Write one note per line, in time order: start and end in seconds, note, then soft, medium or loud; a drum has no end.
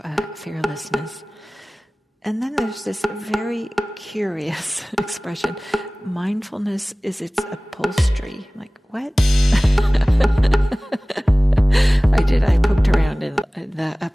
0.18 cross-stick loud
0.64 cross-stick medium
0.94 cross-stick medium
2.58 cross-stick loud
3.04 cross-stick medium
3.34 cross-stick medium
3.78 cross-stick medium
4.98 cross-stick loud
5.44 cross-stick medium
5.74 cross-stick medium
7.38 cross-stick loud
7.84 cross-stick medium
7.98 kick loud
7.98 snare medium
9.18 9.58 G1 loud
9.18 crash medium
9.64 10.02 G1 loud
9.78 cross-stick loud
10.08 10.34 A1 medium
10.24 cross-stick medium
10.38 10.64 G1 loud
10.54 cross-stick medium
11.28 11.54 G1 medium
11.58 11.97 G1 loud
12.04 12.42 G1 loud
12.18 cross-stick loud
12.48 12.74 A1 medium
12.64 cross-stick loud
12.78 13.04 G1 loud
12.94 cross-stick medium
13.38 cross-stick medium